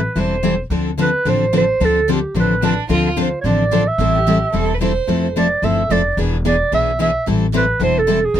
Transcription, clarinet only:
0, 0, Header, 1, 2, 480
1, 0, Start_track
1, 0, Key_signature, 0, "minor"
1, 0, Tempo, 272975
1, 1254, Time_signature, 4, 2, 24, 8
1, 14758, End_track
2, 0, Start_track
2, 0, Title_t, "Clarinet"
2, 0, Program_c, 0, 71
2, 0, Note_on_c, 0, 71, 75
2, 227, Note_off_c, 0, 71, 0
2, 227, Note_on_c, 0, 71, 59
2, 338, Note_on_c, 0, 72, 76
2, 364, Note_off_c, 0, 71, 0
2, 1070, Note_off_c, 0, 72, 0
2, 1789, Note_on_c, 0, 71, 85
2, 2269, Note_on_c, 0, 72, 89
2, 2296, Note_off_c, 0, 71, 0
2, 2722, Note_off_c, 0, 72, 0
2, 2764, Note_on_c, 0, 72, 92
2, 3242, Note_on_c, 0, 69, 84
2, 3268, Note_off_c, 0, 72, 0
2, 3688, Note_off_c, 0, 69, 0
2, 3729, Note_on_c, 0, 67, 68
2, 4141, Note_off_c, 0, 67, 0
2, 4214, Note_on_c, 0, 71, 77
2, 4879, Note_off_c, 0, 71, 0
2, 5605, Note_on_c, 0, 72, 72
2, 5940, Note_off_c, 0, 72, 0
2, 5998, Note_on_c, 0, 73, 64
2, 6068, Note_on_c, 0, 74, 82
2, 6094, Note_off_c, 0, 73, 0
2, 6814, Note_on_c, 0, 76, 88
2, 6841, Note_off_c, 0, 74, 0
2, 8458, Note_off_c, 0, 76, 0
2, 9451, Note_on_c, 0, 74, 77
2, 9921, Note_on_c, 0, 76, 89
2, 9947, Note_off_c, 0, 74, 0
2, 10400, Note_on_c, 0, 74, 78
2, 10427, Note_off_c, 0, 76, 0
2, 10868, Note_off_c, 0, 74, 0
2, 11381, Note_on_c, 0, 74, 79
2, 11806, Note_off_c, 0, 74, 0
2, 11857, Note_on_c, 0, 76, 93
2, 12283, Note_off_c, 0, 76, 0
2, 12333, Note_on_c, 0, 76, 85
2, 12761, Note_off_c, 0, 76, 0
2, 13311, Note_on_c, 0, 71, 89
2, 13730, Note_off_c, 0, 71, 0
2, 13773, Note_on_c, 0, 72, 93
2, 14041, Note_on_c, 0, 69, 85
2, 14067, Note_off_c, 0, 72, 0
2, 14515, Note_on_c, 0, 68, 80
2, 14542, Note_off_c, 0, 69, 0
2, 14758, Note_off_c, 0, 68, 0
2, 14758, End_track
0, 0, End_of_file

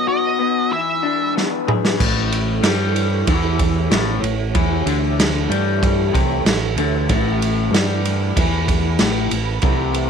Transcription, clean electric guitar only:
0, 0, Header, 1, 2, 480
1, 0, Start_track
1, 0, Tempo, 636267
1, 1507, Time_signature, 4, 2, 24, 8
1, 7619, End_track
2, 0, Start_track
2, 0, Title_t, "Clean electric guitar"
2, 0, Program_c, 0, 27
2, 0, Note_on_c, 0, 47, 68
2, 53, Note_on_c, 0, 66, 78
2, 294, Note_on_c, 0, 59, 69
2, 535, Note_on_c, 0, 52, 71
2, 539, Note_off_c, 0, 66, 0
2, 540, Note_off_c, 0, 47, 0
2, 540, Note_off_c, 0, 59, 0
2, 777, Note_on_c, 0, 62, 71
2, 1024, Note_on_c, 0, 59, 68
2, 1264, Note_on_c, 0, 68, 72
2, 1489, Note_off_c, 0, 52, 0
2, 1492, Note_on_c, 0, 45, 106
2, 1502, Note_off_c, 0, 62, 0
2, 1505, Note_off_c, 0, 59, 0
2, 1505, Note_off_c, 0, 68, 0
2, 1972, Note_off_c, 0, 45, 0
2, 1981, Note_on_c, 0, 55, 109
2, 2456, Note_off_c, 0, 55, 0
2, 2469, Note_on_c, 0, 52, 108
2, 2941, Note_off_c, 0, 52, 0
2, 2950, Note_on_c, 0, 45, 100
2, 3178, Note_off_c, 0, 45, 0
2, 3187, Note_on_c, 0, 45, 73
2, 3379, Note_off_c, 0, 45, 0
2, 3430, Note_on_c, 0, 52, 108
2, 3661, Note_off_c, 0, 52, 0
2, 3667, Note_on_c, 0, 50, 115
2, 4139, Note_off_c, 0, 50, 0
2, 4149, Note_on_c, 0, 55, 103
2, 4620, Note_off_c, 0, 55, 0
2, 4627, Note_on_c, 0, 48, 108
2, 4859, Note_off_c, 0, 48, 0
2, 4873, Note_on_c, 0, 45, 72
2, 5061, Note_off_c, 0, 45, 0
2, 5117, Note_on_c, 0, 50, 105
2, 5344, Note_off_c, 0, 50, 0
2, 5349, Note_on_c, 0, 45, 110
2, 5819, Note_off_c, 0, 45, 0
2, 5833, Note_on_c, 0, 55, 110
2, 6301, Note_off_c, 0, 55, 0
2, 6309, Note_on_c, 0, 52, 100
2, 6779, Note_off_c, 0, 52, 0
2, 6784, Note_on_c, 0, 45, 104
2, 7014, Note_off_c, 0, 45, 0
2, 7024, Note_on_c, 0, 45, 75
2, 7215, Note_off_c, 0, 45, 0
2, 7268, Note_on_c, 0, 48, 111
2, 7619, Note_off_c, 0, 48, 0
2, 7619, End_track
0, 0, End_of_file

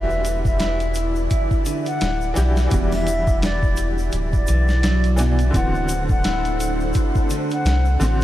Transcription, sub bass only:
0, 0, Header, 1, 2, 480
1, 0, Start_track
1, 0, Key_signature, 1, "minor"
1, 0, Tempo, 705882
1, 1847, Time_signature, 4, 2, 24, 8
1, 5603, End_track
2, 0, Start_track
2, 0, Title_t, "Sub bass"
2, 0, Program_c, 0, 38
2, 0, Note_on_c, 0, 28, 94
2, 869, Note_off_c, 0, 28, 0
2, 1371, Note_on_c, 0, 26, 84
2, 1585, Note_off_c, 0, 26, 0
2, 1611, Note_on_c, 0, 35, 84
2, 1824, Note_off_c, 0, 35, 0
2, 1847, Note_on_c, 0, 28, 98
2, 2787, Note_off_c, 0, 28, 0
2, 2809, Note_on_c, 0, 26, 97
2, 3023, Note_off_c, 0, 26, 0
2, 3050, Note_on_c, 0, 35, 94
2, 3749, Note_off_c, 0, 35, 0
2, 3769, Note_on_c, 0, 26, 97
2, 4708, Note_off_c, 0, 26, 0
2, 5203, Note_on_c, 0, 36, 84
2, 5420, Note_off_c, 0, 36, 0
2, 5442, Note_on_c, 0, 33, 85
2, 5603, Note_off_c, 0, 33, 0
2, 5603, End_track
0, 0, End_of_file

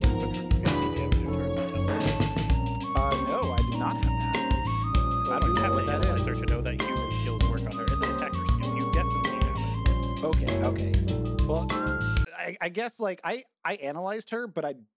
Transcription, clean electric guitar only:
0, 0, Header, 1, 2, 480
1, 0, Start_track
1, 0, Tempo, 613497
1, 30, Time_signature, 4, 2, 24, 8
1, 9582, End_track
2, 0, Start_track
2, 0, Title_t, "Clean electric guitar"
2, 0, Program_c, 0, 27
2, 514, Note_on_c, 0, 56, 65
2, 516, Note_on_c, 0, 62, 74
2, 519, Note_on_c, 0, 66, 70
2, 522, Note_on_c, 0, 71, 72
2, 670, Note_off_c, 0, 56, 0
2, 671, Note_off_c, 0, 62, 0
2, 673, Note_off_c, 0, 66, 0
2, 674, Note_off_c, 0, 71, 0
2, 1471, Note_on_c, 0, 57, 66
2, 1474, Note_on_c, 0, 63, 81
2, 1478, Note_on_c, 0, 68, 76
2, 1481, Note_on_c, 0, 73, 76
2, 1629, Note_off_c, 0, 57, 0
2, 1631, Note_off_c, 0, 63, 0
2, 1632, Note_off_c, 0, 68, 0
2, 1634, Note_off_c, 0, 73, 0
2, 2432, Note_on_c, 0, 58, 72
2, 2434, Note_on_c, 0, 61, 67
2, 2438, Note_on_c, 0, 67, 73
2, 2441, Note_on_c, 0, 72, 72
2, 2590, Note_off_c, 0, 58, 0
2, 2591, Note_off_c, 0, 61, 0
2, 2593, Note_off_c, 0, 67, 0
2, 2595, Note_off_c, 0, 72, 0
2, 3393, Note_on_c, 0, 58, 71
2, 3396, Note_on_c, 0, 61, 61
2, 3399, Note_on_c, 0, 67, 74
2, 3400, Note_on_c, 0, 72, 72
2, 3551, Note_off_c, 0, 58, 0
2, 3553, Note_off_c, 0, 61, 0
2, 3554, Note_off_c, 0, 67, 0
2, 3555, Note_off_c, 0, 72, 0
2, 4353, Note_on_c, 0, 58, 64
2, 4355, Note_on_c, 0, 64, 70
2, 4360, Note_on_c, 0, 68, 77
2, 4363, Note_on_c, 0, 73, 77
2, 4512, Note_off_c, 0, 58, 0
2, 4513, Note_off_c, 0, 64, 0
2, 4515, Note_off_c, 0, 68, 0
2, 4516, Note_off_c, 0, 73, 0
2, 5313, Note_on_c, 0, 57, 64
2, 5317, Note_on_c, 0, 63, 65
2, 5320, Note_on_c, 0, 67, 77
2, 5323, Note_on_c, 0, 72, 76
2, 5472, Note_off_c, 0, 57, 0
2, 5474, Note_off_c, 0, 63, 0
2, 5475, Note_off_c, 0, 67, 0
2, 5477, Note_off_c, 0, 72, 0
2, 6270, Note_on_c, 0, 58, 77
2, 6274, Note_on_c, 0, 61, 77
2, 6278, Note_on_c, 0, 67, 86
2, 6280, Note_on_c, 0, 72, 75
2, 6430, Note_off_c, 0, 58, 0
2, 6432, Note_off_c, 0, 61, 0
2, 6434, Note_off_c, 0, 67, 0
2, 6435, Note_off_c, 0, 72, 0
2, 7231, Note_on_c, 0, 58, 69
2, 7234, Note_on_c, 0, 61, 62
2, 7238, Note_on_c, 0, 67, 78
2, 7240, Note_on_c, 0, 72, 73
2, 7390, Note_off_c, 0, 58, 0
2, 7392, Note_off_c, 0, 61, 0
2, 7394, Note_off_c, 0, 67, 0
2, 7395, Note_off_c, 0, 72, 0
2, 8191, Note_on_c, 0, 58, 72
2, 8193, Note_on_c, 0, 64, 81
2, 8197, Note_on_c, 0, 68, 67
2, 8201, Note_on_c, 0, 73, 76
2, 8349, Note_off_c, 0, 58, 0
2, 8351, Note_off_c, 0, 64, 0
2, 8352, Note_off_c, 0, 68, 0
2, 8355, Note_off_c, 0, 73, 0
2, 9151, Note_on_c, 0, 57, 60
2, 9155, Note_on_c, 0, 63, 65
2, 9158, Note_on_c, 0, 67, 75
2, 9161, Note_on_c, 0, 72, 73
2, 9309, Note_off_c, 0, 57, 0
2, 9311, Note_off_c, 0, 63, 0
2, 9312, Note_off_c, 0, 67, 0
2, 9314, Note_off_c, 0, 72, 0
2, 9582, End_track
0, 0, End_of_file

